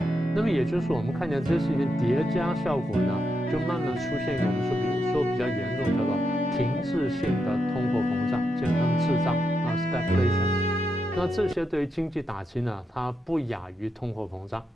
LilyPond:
<<
  \new Staff \with { instrumentName = "Cello" } { \time 6/8 \key b \dorian \tempo 4. = 42 cis'8. a16 b16 gis16 a4. | d'8 e'16 fis'16 e'8 fis'4 e'8 | d'4 cis'8 b4. | d'4 e'8 gis'4 fis'8 | }
  \new Staff \with { instrumentName = "Nylon-string guitar" } { \clef bass \time 6/8 \key b \dorian <b, e gis>4. <cis e a>4. | <b, fis d'>4. <b, fis d'>4. | <cis fis ais>4. <d fis b>4. | <e gis b>4. <fis, fis a>4. | }
>>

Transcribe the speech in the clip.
那么也就是，我们看见这些事情叠加效果呢，就慢慢出现一个我们说比说比较严重，叫做停滞性的通货膨胀，简称滞胀啊，stagflation。那这些对于经济打击呢，它不亚于通货膨胀。